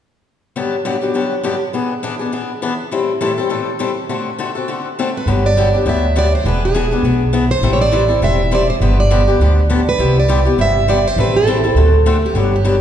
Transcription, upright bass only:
5.26 G1
5.86 D2
6.44 E1
7.03 B1
7.61 A1
8.21 E1
8.80 G1
9.39 D2
9.98 C2
10.57 G1
11.16 A1
11.75 D2
12.34 G1

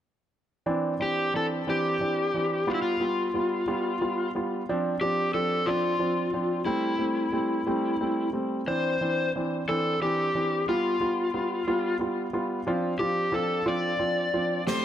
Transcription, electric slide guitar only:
1.02 G4
1.36 A4
1.70 G4
2.70 F4
2.74 E4
2.82 F4
5.01 G4
5.34 A4
5.66 F4
6.65 E4
8.68 C5
9.69 A4
10.02 G4
10.69 F4
12.99 G4
13.34 A4
13.68 D5
14.68 C5

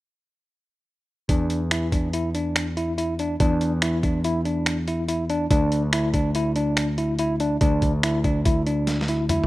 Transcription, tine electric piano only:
1.29 D4
1.71 E4
1.92 D4
2.14 E4
2.35 D4
2.77 E4
2.98 E4
3.20 D4
3.40 D4
3.82 E4
4.04 D4
4.25 E4
4.45 D4
4.88 E4
5.08 E4
5.30 D4
5.51 D4
5.93 E4
6.14 D4
6.36 E4
6.56 D4
6.98 E4
7.19 E4
7.41 D4
7.61 D4
8.03 E4
8.24 D4
8.46 E4
8.67 D4
9.09 E4
9.30 E4

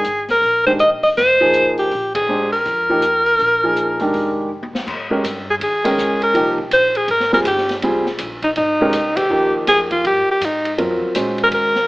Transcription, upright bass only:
0.05 G#1
0.41 A#1
1.03 A1
1.17 F1
1.92 A#1
2.66 F2
3.39 A#1
4.13 F1
4.73 D#2
4.87 G#2
5.24 G2
5.60 D#2
5.97 C#2
6.34 C2
6.71 A#1
7.08 G#1
7.44 G1
7.82 C2
8.20 A#1
8.57 G#1
8.93 C2
9.30 D#2
9.67 F2
10.04 G2
10.27 muted upright bass stroke
10.41 G#2
10.78 F#2
10.90 F2
11.02 C#2
11.15 A#2
11.51 D#2

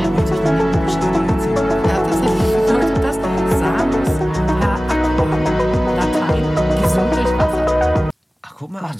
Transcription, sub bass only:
Already playing: F#1
1.85 F#1
2.12 F#1
4.07 B1
4.35 B1
5.46 A1
6.29 B1
6.57 B1
7.82 D#2
7.96 F#1

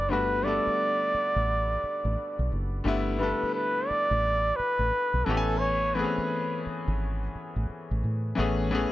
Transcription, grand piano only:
0.09 D3 G3 A3 B3
0.13 F#4
0.43 D3 G3 A3 B3
0.48 A4
2.84 D3 G3 A3 B3
2.88 E4
3.19 D3 G3 A3 B3
3.23 A4
5.26 E3 A3 B3 C#4
5.30 G4
5.37 G#5
5.95 E3 A3 B3 C4
5.99 G#4
6.04 C#4
8.35 E3 A3 B3 C#4
8.40 G#4
8.71 E3 A3 B3 C#4 G#4

